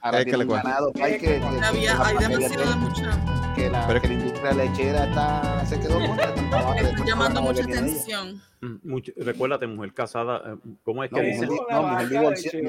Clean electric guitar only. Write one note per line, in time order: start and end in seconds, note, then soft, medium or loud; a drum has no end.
1.27 1.42 A4 medium
1.43 1.72 B4 medium
1.74 1.89 C#5 medium
1.90 2.19 B4 medium
2.20 2.49 A4 medium
2.50 2.65 C#5 medium
2.66 2.95 B4 medium
2.97 3.11 A4 medium
3.12 muted clean electric guitar stroke medium
3.27 3.57 B4 medium
3.58 3.73 C#5 medium
3.73 4.03 B4 medium
4.04 4.34 A4 medium
4.35 4.50 C#5 medium
4.51 4.81 B4 medium
4.82 4.96 A4 medium
4.97 5.12 A4 medium
5.12 5.42 B4 medium
5.44 5.59 C#5 medium
5.90 6.20 A4 medium
6.21 6.36 C#5 medium
6.37 6.66 B4 medium
6.68 6.83 A4 medium
6.83 6.98 G#4 medium
6.99 7.29 B4 medium
7.30 7.45 C#5 medium
7.45 7.75 B4 medium
7.77 8.06 A4 medium
8.08 8.22 C#5 medium
8.23 8.52 B4 medium
8.53 8.68 A4 medium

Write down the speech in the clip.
ahora tiene le un ganado para que, que, Que que había, las hay demasiado de de- mucha. Que la, que la industria lechera está se quedó corta de tanta ba- de Está tanto llamando mucha atención. Mm, mucho- recuérdate, mujer casada, eh, ¿cómo es que No, dice? mujer, di- Una no, mujer, lechera.